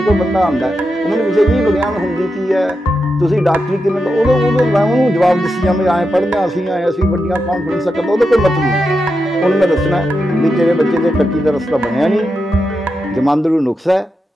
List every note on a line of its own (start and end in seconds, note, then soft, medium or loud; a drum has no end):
0.00 0.11 F#4 medium
0.08 0.43 G3 medium
0.08 0.47 E4 medium
0.08 calabash thump medium
0.45 0.83 D4 medium
0.60 0.77 B4 medium
0.78 1.16 E4 loud
0.78 0.94 B4 medium
0.78 calabash click medium
0.95 1.11 B4 medium
1.12 1.87 D4 medium
1.12 1.48 B4 medium
1.31 1.64 G4 medium
1.46 1.82 G3 medium
1.46 calabash thump medium
1.46 calabash click soft
1.65 2.15 G4 medium
1.82 2.88 B3 medium
1.82 2.35 C6 medium
1.82 calabash click medium
1.99 2.34 D4 medium
2.16 2.69 G4 medium
2.51 2.86 D4 medium
2.69 calabash click soft
2.86 3.21 D3 loud
2.86 calabash thump medium
3.03 3.55 D4 medium
3.38 3.53 F#4 medium
3.54 3.70 F#4 medium
3.54 calabash click medium
3.72 3.88 F#4 medium
3.89 4.27 D4 medium
3.89 4.24 F#4 medium
4.07 4.40 D4 medium
4.25 4.59 D3 medium
4.25 4.59 F#4 loud
4.25 calabash thump medium
4.25 calabash click soft
4.42 4.94 D4 medium
4.58 5.30 E4 medium
4.58 5.11 G4 medium
4.58 calabash click medium
4.76 5.11 A3 medium
5.28 5.63 A3 medium
5.28 5.65 F#4 medium
5.45 calabash click soft
5.62 5.97 G3 medium
5.62 6.67 D4 medium
5.62 calabash thump medium
5.81 6.33 G4 medium
6.14 6.31 B4 medium
6.32 6.48 B4 medium
6.32 calabash click medium
6.50 6.65 B4 medium
6.67 7.01 B4 medium
6.84 7.17 G4 medium
7.01 7.36 G3 loud
7.01 calabash thump medium
7.01 calabash click soft
7.18 7.68 G4 medium
7.36 7.88 C5 medium
7.36 calabash click medium
7.53 7.88 D4 medium
7.69 7.81 D4 medium
7.69 8.22 G4 medium
7.94 8.04 E4 medium
8.04 8.39 D4 medium
8.16 8.63 F#4 medium
8.22 calabash click soft
8.38 8.73 D3 medium
8.38 calabash thump medium
8.38 calabash click soft
8.47 8.63 A5 medium
8.55 8.72 G5 medium
8.62 8.87 G4 loud
8.62 8.80 F#5 medium
8.72 8.89 D5 medium
8.81 8.98 E5 medium
8.85 9.10 F#4 medium
8.90 9.25 F#4 medium
8.90 9.06 F#5 medium
8.98 9.15 G5 medium
9.07 9.45 E4 loud
9.07 9.24 F#5 medium
9.07 calabash click medium
9.17 9.33 E5 medium
9.25 9.41 D5 medium
9.34 9.50 C5 medium
9.42 10.12 D4 medium
9.42 9.77 F#4 medium
9.42 9.59 B4 medium
9.42 calabash click soft
9.51 9.67 A4 medium
9.60 9.75 B4 medium
9.60 calabash click soft
9.68 9.85 C5 medium
9.77 10.12 D3 medium
9.77 9.93 B4 medium
9.77 calabash thump medium
9.77 calabash click soft
9.85 10.02 A4 medium
9.95 10.11 B4 medium
9.95 calabash click soft
10.04 10.19 A4 medium
10.10 10.28 G4 medium
10.10 calabash click soft
10.15 10.34 G3 medium
10.21 10.36 F#4 medium
10.30 10.64 A3 medium
10.30 10.51 A3 loud
10.30 10.45 E4 medium
10.37 10.53 F#4 medium
10.45 10.63 G4 medium
10.45 calabash click soft
10.50 10.82 B3 loud
10.54 10.71 F#4 medium
10.63 10.79 E4 medium
10.63 calabash click soft
10.72 10.88 F#4 medium
10.80 11.15 A3 medium
10.80 10.90 B3 medium
10.80 10.97 G4 medium
10.89 10.97 B3 medium
10.89 11.05 F#4 medium
10.97 11.04 B3 medium
10.97 11.14 E4 medium
10.97 calabash click soft
11.05 11.11 B3 medium
11.05 11.23 D4 medium
11.13 11.50 G3 medium
11.13 11.19 B3 medium
11.13 calabash thump medium
11.20 11.26 B3 medium
11.28 11.34 B3 medium
11.33 11.41 B3 medium
11.33 11.84 A4 medium
11.44 11.50 B3 medium
11.51 11.57 B3 medium
11.58 11.64 B3 medium
11.67 11.72 B3 medium
11.67 12.02 B4 medium
11.74 11.91 B3 medium
11.83 12.36 D5 medium
11.83 calabash click medium
11.89 12.24 A3 loud
12.01 12.53 A4 medium
12.19 13.27 G3 medium
12.19 12.53 B4 medium
12.36 12.88 G4 medium
12.52 12.87 G3 medium
12.52 calabash thump medium
12.52 calabash click soft
12.70 13.22 A4 medium
12.87 13.27 B4 medium
12.87 calabash click medium
13.04 13.27 D4 medium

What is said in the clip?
ਕੋਲ ਬੰਦਾ ਆਂਦਾ ਉਹ ਮੈਨੂੰ ਪੁੱਛੇ ਜੀ ਵਿਗਿਆਨ ਹੁੰਦੀ ਕੀ ਹੈ ਤੁਸੀਂ ਡਾਕਟਰੀ ਕਿਵੇਂ ਉਦੋਂ ਉਦੋਂ ਮੈਂ ਉਹਨੂੰ ਜਵਾਬ ਦੱਸੀ ਜਾਂ ਮੈਂ ਐਂ ਪੜ੍ਹਦੇ ਹਾਂ ਅਸੀਂ ਆਏ ਅਸੀਂ ਵੱਡੀਆਂ ਕਾਨਫਰੰਸਾਂ ਕਰਦਾ। ਉਹਦਾ ਕੋਈ ਮਤਲਬ ਨਹੀਂ। ਉਹਨੂੰ ਮੈਂ ਦੱਸਣਾ ਵੀ ਤੇਰੇ ਬੱਚੇ ਦੇ ਟੱਟੀ ਦਾ ਰਸਤਾ ਬਣਿਆ ਨਹੀਂ ਜਮਾਂਦਰੂ ਨੁਕਸਾ ਹੈ